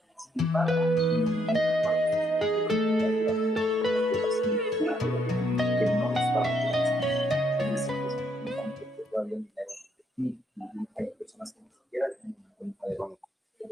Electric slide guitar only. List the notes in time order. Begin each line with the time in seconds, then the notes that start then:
0.68 B4
1.49 E5
1.55 D#5
2.41 G#4
2.70 A4
3.56 A4
3.84 B4
5.59 D#5
6.16 F#5
6.45 E5
6.74 D#5
7.02 C#5
7.31 D#5
7.60 C#5
7.89 B4
8.47 C#5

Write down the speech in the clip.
Sin embargo, en los países en Latinoamérica todavía existe una población que no está bancarizada. Es decir, que se utiliza mucho todavía el dinero y hay personas que ni siquiera tienen una cuenta de banco.